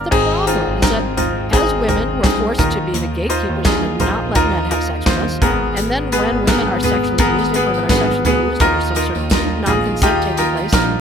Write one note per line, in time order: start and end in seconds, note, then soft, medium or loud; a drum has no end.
0.00 0.11 C4 medium
0.00 0.14 D4 medium
0.00 0.30 A#4 medium
0.00 0.14 D5 medium
0.00 0.14 F5 medium
0.00 0.14 G5 medium
0.11 0.63 G#1 medium
0.11 1.14 G#2 medium
0.11 5.38 D#3 medium
0.11 2.57 G#3 medium
0.11 0.44 C4 medium
0.11 2.57 C4 medium
0.11 0.44 D#4 medium
0.11 0.45 G#4 loud
0.11 kick medium
0.11 crash medium
0.47 0.80 C4 medium
0.47 0.80 D#4 medium
0.47 0.80 F4 medium
0.47 closed hi-hat medium
0.68 1.50 G#1 medium
0.82 1.15 C4 medium
0.82 1.15 D#4 medium
0.82 1.15 A#4 medium
0.82 kick medium
0.82 snare medium
0.82 clap medium
0.82 closed hi-hat medium
1.17 1.50 C4 medium
1.17 1.51 D#4 medium
1.17 1.50 F4 medium
1.17 closed hi-hat medium
1.17 floor tom medium
1.52 2.20 G#1 medium
1.52 1.86 C4 medium
1.52 1.86 D#4 medium
1.52 1.86 G#4 loud
1.52 kick loud
1.52 closed hi-hat medium
1.88 2.21 C4 medium
1.88 2.21 D#4 medium
1.88 2.21 A#4 medium
1.88 closed hi-hat medium
1.88 floor tom medium
2.23 2.57 C2 medium
2.23 2.56 C4 medium
2.23 2.56 D#4 medium
2.23 2.56 G#4 medium
2.23 kick medium
2.23 snare medium
2.23 clap medium
2.23 closed hi-hat medium
2.58 2.92 D#2 medium
2.58 3.61 D#3 medium
2.58 5.39 A#3 medium
2.58 3.25 D#4 medium
2.58 3.25 F4 medium
2.58 5.39 F4 medium
2.58 3.25 A#4 medium
2.58 kick medium
2.58 closed hi-hat medium
2.58 floor tom medium
2.94 3.45 D#2 medium
2.94 closed hi-hat medium
3.29 3.62 D#4 medium
3.29 3.63 F4 medium
3.29 3.63 C5 medium
3.29 closed hi-hat medium
3.49 3.97 D#2 medium
3.65 3.98 D#4 medium
3.65 3.98 F4 medium
3.65 3.98 G#4 medium
3.65 kick loud
3.65 snare loud
3.65 clap medium
3.65 closed hi-hat medium
4.00 4.33 A#1 medium
4.00 4.33 D#4 medium
4.00 4.33 F4 medium
4.00 4.33 C5 medium
4.00 closed hi-hat medium
4.00 floor tom medium
4.35 5.02 D#2 medium
4.35 4.69 D#4 medium
4.35 4.69 F4 medium
4.35 4.69 A#4 loud
4.35 kick loud
4.35 closed hi-hat medium
4.71 5.04 D#4 medium
4.71 5.04 F4 medium
4.71 5.04 A#4 medium
4.71 closed hi-hat medium
5.06 5.39 D#2 medium
5.06 5.39 D#4 medium
5.06 5.39 F4 medium
5.06 5.39 C5 medium
5.06 kick loud
5.06 snare medium
5.06 clap medium
5.06 closed hi-hat medium
5.41 6.28 G#1 medium
5.41 6.44 G#2 medium
5.41 8.57 G#3 medium
5.41 8.57 B3 medium
5.41 6.08 B3 medium
5.41 6.08 G#4 medium
5.41 6.08 A#4 medium
5.41 kick loud
5.41 closed hi-hat medium
5.41 floor tom medium
5.76 closed hi-hat medium
5.76 tambourine soft
6.12 6.45 B3 medium
6.12 6.46 G#4 medium
6.12 6.46 B4 medium
6.12 closed hi-hat medium
6.12 tambourine soft
6.32 7.14 G#1 medium
6.47 6.81 B3 medium
6.47 6.81 G#4 medium
6.47 6.81 A#4 medium
6.47 kick loud
6.47 snare loud
6.47 clap medium
6.47 closed hi-hat medium
6.47 tambourine medium
6.83 7.17 B3 medium
6.83 7.17 G#4 medium
6.83 7.17 B4 medium
6.83 closed hi-hat medium
6.83 floor tom medium
6.83 tambourine soft
7.18 7.85 G#1 medium
7.18 7.52 B3 loud
7.18 7.52 G#4 medium
7.18 7.52 A#4 loud
7.18 kick loud
7.18 closed hi-hat medium
7.39 tambourine soft
7.54 7.88 B3 medium
7.54 7.88 G#4 medium
7.54 7.88 B4 medium
7.54 closed hi-hat medium
7.54 tambourine medium
7.74 tambourine soft
7.89 8.22 G#1 medium
7.89 8.23 B3 medium
7.89 8.23 G#4 medium
7.89 8.23 B4 medium
7.89 kick loud
7.89 snare loud
7.89 clap medium
7.89 closed hi-hat medium
7.89 tambourine medium
8.25 8.58 D2 medium
8.25 8.58 B3 medium
8.25 8.58 G#4 medium
8.25 8.58 B4 medium
8.25 closed hi-hat medium
8.25 floor tom medium
8.25 tambourine medium
8.60 9.11 D#2 loud
8.60 11.00 D#3 medium
8.60 9.63 D#3 medium
8.60 8.93 D#4 loud
8.60 11.00 F4 medium
8.60 8.93 F4 loud
8.60 8.94 A#4 loud
8.60 kick loud
8.60 closed hi-hat medium
8.60 tambourine soft
8.95 9.29 D#4 medium
8.95 9.29 F4 medium
8.95 9.29 A#4 medium
8.95 closed hi-hat medium
8.95 tambourine soft
9.15 9.63 D#2 medium
9.15 tambourine soft
9.30 9.64 D#4 medium
9.30 9.64 F4 medium
9.30 9.64 A#4 medium
9.30 kick medium
9.30 snare loud
9.30 clap medium
9.30 closed hi-hat medium
9.30 tambourine medium
9.66 10.03 A#1 medium
9.66 10.00 D#4 medium
9.66 10.00 F4 medium
9.66 10.00 G#4 medium
9.66 closed hi-hat medium
9.66 floor tom medium
9.66 tambourine soft
9.86 tambourine soft
10.02 10.68 D#2 loud
10.02 10.35 D#4 loud
10.02 10.35 F4 medium
10.02 10.35 G4 loud
10.02 kick loud
10.02 closed hi-hat loud
10.21 tambourine soft
10.37 10.70 D#4 medium
10.37 10.70 F4 medium
10.37 10.71 A#4 medium
10.37 closed hi-hat medium
10.37 tambourine soft
10.57 tambourine soft
10.73 11.00 A#1 medium
10.73 11.00 D#4 medium
10.73 11.00 F4 medium
10.73 11.00 A#4 medium
10.73 kick loud
10.73 snare medium
10.73 clap medium
10.73 closed hi-hat medium
10.73 tambourine medium